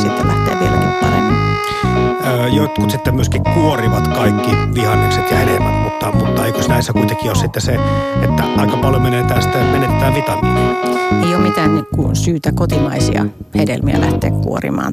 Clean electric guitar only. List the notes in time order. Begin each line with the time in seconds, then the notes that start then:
0.09 B3 F#4 G#4 D#5
1.01 B3 F#4 G#4 F5
1.96 B3 F#4 G#4 D#5
2.23 B3 F#4 G#4 D#5
4.11 B3 F#4 G#4 D#5
4.38 B3 F#4 G#4 D#5
5.32 B3 F#4 G#4 F5
6.27 B3 F#4 G#4 D#5
6.54 B3 F#4 G#4 D#5
8.42 B3 F#4 G#4 D#5
8.68 B3 F#4 G#4 D#5
9.61 B3 F#4 G#4 F5
10.56 B3 F#4 G#4 D#5
10.83 B3 F#4 G#4 D#5
12.72 D#4 F#4 B4 D#5
12.99 D#4 F#4 B4 D#5
13.93 D#4 F#4 B4 F5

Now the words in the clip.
sitten lähtee vieläkin paremmin. Jotkut sitten myöskin kuorivat kaikki vihannekset ja hedelmät, mutta, mutta eikö näissä kuitenkin ole sitten se, että aika paljon menee tästä, menetetään vitamiineja? Ei ole mitään niin kuin syytä kotimaisia hedelmiä lähteä kuorimaan